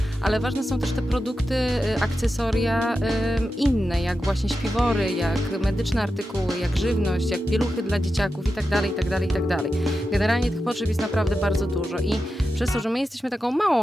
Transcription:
Already playing: tine electric piano C#4 E4 F#4 A4
0.00 fingered electric bass G#1
0.12 closed hi-hat
0.26 fingered electric bass G1, tine electric piano B3 D#4 F4 A#4, kick, closed hi-hat
0.41 closed hi-hat
0.55 closed hi-hat
0.69 fingered electric bass G1, closed hi-hat
0.83 fingered electric bass A#1, snare
1.11 kick, closed hi-hat
1.26 closed hi-hat
1.39 fingered electric bass B1, kick, closed hi-hat
1.68 fingered electric bass G1, snare, closed hi-hat
1.82 snare, closed hi-hat
1.96 fingered electric bass F1, snare
2.10 snare, closed hi-hat
2.24 fingered electric bass G#1, kick, closed hi-hat
2.38 closed hi-hat
2.52 fingered electric bass G1, tine electric piano B3 D#4 F4 B4, kick, closed hi-hat
2.81 closed hi-hat
2.95 fingered electric bass G1, closed hi-hat
3.09 fingered electric bass G1, snare
3.24 closed hi-hat
3.37 kick, closed hi-hat
3.52 closed hi-hat
3.65 fingered electric bass F1, kick, closed hi-hat
3.94 fingered electric bass F1, kick, snare, closed hi-hat
4.08 closed hi-hat
4.23 fingered electric bass B1, snare
4.51 fingered electric bass G#1, snare
4.65 snare
4.78 fingered electric bass G1, tine electric piano A#3 D4 G4 A4, kick, crash
5.08 closed hi-hat
5.21 fingered electric bass G1, closed hi-hat
5.36 snare
5.50 closed hi-hat
5.64 fingered electric bass A1, kick, closed hi-hat
5.78 closed hi-hat
5.92 fingered electric bass G2, kick, closed hi-hat
6.06 closed hi-hat
6.21 snare, closed hi-hat
6.34 fingered electric bass G1, snare, closed hi-hat
6.49 snare
6.63 fingered electric bass A#1, snare
6.75 fingered electric bass D2, tine electric piano B3 E4 F#4 G#4, kick, open hi-hat
6.84 tine electric piano A4
6.91 fingered electric bass D#2, closed hi-hat
7.05 fingered electric bass D2, closed hi-hat
7.34 closed hi-hat
7.47 fingered electric bass D2, closed hi-hat
7.61 snare
7.76 closed hi-hat
7.89 fingered electric bass E2, closed hi-hat
8.03 closed hi-hat
8.17 fingered electric bass D3, kick, closed hi-hat
8.32 closed hi-hat
8.46 kick, snare, closed hi-hat
8.60 fingered electric bass D2, snare, closed hi-hat
8.74 fingered electric bass D#2, tine electric piano C4 F4 F#4 G#4, snare
8.82 tine electric piano A4
8.88 closed hi-hat
9.02 fingered electric bass D2, kick, open hi-hat
9.16 fingered electric bass F2, closed hi-hat
9.30 fingered electric bass E2, tine electric piano D4 F#4 G4 A4, kick, closed hi-hat
9.59 closed hi-hat
9.72 fingered electric bass E2, closed hi-hat
9.86 snare
10.01 closed hi-hat
10.14 fingered electric bass F#2, kick, closed hi-hat
10.29 closed hi-hat
10.42 fingered electric bass E3, kick, closed hi-hat
10.71 closed hi-hat
10.85 fingered electric bass E2, closed hi-hat
10.99 tine electric piano E4 A4, snare
11.12 fingered electric bass F#2, tine electric piano F#4 B4, closed hi-hat
11.27 fingered electric bass E2, tine electric piano A4 D5, kick, open hi-hat
11.41 fingered electric bass D#2, tine electric piano D4 G4, closed hi-hat
11.54 fingered electric bass D2, tine electric piano C4 F4 F#4 A#4, kick, closed hi-hat
11.69 closed hi-hat
11.84 closed hi-hat
11.98 fingered electric bass D2, closed hi-hat
12.12 snare
12.27 closed hi-hat
12.40 fingered electric bass D2, kick, open hi-hat
12.55 closed hi-hat
12.67 fingered electric bass D3, horn section A#3 F#4 A#4, kick, closed hi-hat

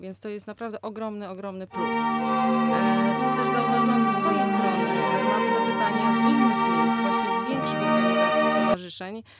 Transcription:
1.74 cello section D#2, viola section A#3, violin section G4 A#4
2.23 violin section C5
2.71 violin section A#4
3.17 viola section C4, violin section G4
3.63 viola section A#3
4.09 viola section G#3
4.54 viola section G3, violin section G4 A#4
5.01 violin section C5
5.45 violin section A#4
5.94 viola section A#3, violin section G4 A#4
7.52 double bass section D#2, cello section D#2, viola section A#3 D#4, violin section G4 A#4 D#5

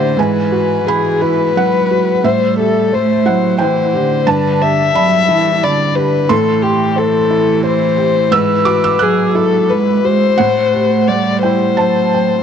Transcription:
Already playing: felt piano A2 E4 G4 C5 D5 E5 F#5 G5, cello D3, violin C5
0.17 felt piano G#2 G#5, cello E3, violin B4
0.52 felt piano F#4
0.86 cello E3, violin G#4, felt piano B4 B5
1.21 felt piano E4, violin B4
1.54 cello F#3, felt piano B4 F#5
1.91 felt piano F#4
2.23 felt piano A2 E5, cello G3, violin C5
2.59 felt piano G4, violin A4
2.92 cello A3, felt piano C5, violin C5
3.26 cello F#3, felt piano E4 F#5
3.58 cello E3, violin C5, felt piano C5 G5
3.93 cello D3, felt piano G4
4.27 felt piano G2 A5, violin B4
4.61 felt piano G4, violin E5
4.95 cello F#3, felt piano D5 B5
5.28 cello E3, felt piano E4
5.62 cello D3, violin D5, felt piano D5 B5
5.95 felt piano G4, violin B4
6.29 felt piano A2 C6, cello E3, violin A4
6.62 violin G4, felt piano G4
6.96 violin A4, felt piano C5
7.30 felt piano E4
7.64 felt piano C5, violin C5
7.97 felt piano G4
8.31 felt piano G#2 E6, violin B4
8.65 felt piano F#4 D6
8.84 felt piano E6
8.99 cello F#3, violin G#4, felt piano B4 F#6
9.35 felt piano E4, violin A4
9.70 cello G#3, violin B4, felt piano B4
10.05 cello G#3, felt piano F#4, violin C5
10.38 felt piano A2 F#5, cello A3
10.74 felt piano G4
11.08 cello G3, felt piano C5, violin D5
11.43 felt piano E4 G5, violin C5
11.77 cello F#3, felt piano C5 A5
12.14 felt piano G5

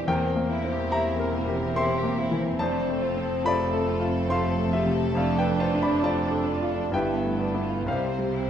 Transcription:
0.07 double bass section E1, cello section E2, grand piano E2 A#4 G5, violin section A#3 A#4, french horn section A#3 C4, viola section C4, bassoon C4
0.29 violin section C4
0.36 grand piano A#3
0.49 bassoon E4, violin section E4
0.64 grand piano C4
0.72 violin section G4
0.91 violin section E4, grand piano G4 E5 A#5
1.14 violin section C4
1.20 grand piano A#4
1.34 violin section A#3
1.48 grand piano G4
1.55 violin section C4
1.76 grand piano C4 E5 C6, violin section E4, bassoon G4
1.97 violin section G4
2.03 grand piano A#3
2.18 violin section E4, bassoon E4
2.31 grand piano E3
2.39 violin section C4
2.59 double bass section F1, grand piano F2 C5 A5, cello section F2, violin section A3 A4, french horn section A3, bassoon D4
2.82 violin section C4
2.89 grand piano A3
3.02 bassoon C4, violin section F4
3.17 grand piano C4
3.25 violin section C4
3.44 violin section A3, bassoon A3, grand piano F4 D5 B5
3.67 violin section C4
3.73 grand piano A4
3.88 violin section F4
4.00 grand piano F4
4.09 violin section C4
4.28 violin section A3, grand piano C4 F5 C6
4.52 violin section C4
4.57 grand piano A3
4.73 violin section F4, grand piano G4 E5
4.86 grand piano C3
4.94 violin section C4
5.15 grand piano F2 A4 F5, violin section A3, viola section D4, bassoon D4, french horn section D4
5.38 violin section D4, grand piano B4 G5
5.44 grand piano A3
5.59 violin section F4, grand piano C5 A5
5.73 grand piano D4
5.82 violin section D4, grand piano D5 B5
6.03 violin section A3, bassoon C4, grand piano F4 D5 A5
6.25 violin section D4
6.31 grand piano A4
6.47 bassoon D4, violin section F4
6.62 grand piano F4
6.70 violin section D4
6.92 double bass section G1, grand piano G2 B4 G5, cello section G2, violin section G3, french horn section B3 E4, viola section B3, bassoon E4
7.17 violin section B3
7.23 grand piano A3
7.40 bassoon B3, violin section D4
7.54 grand piano B3 E4
7.64 violin section F4
7.86 grand piano C2 C5 F5, double bass section C2, cello section C3, violin section G3 C5, french horn section C4 G4, viola section C4, bassoon C4
8.10 violin section C4
8.19 grand piano G3
8.35 violin section E4

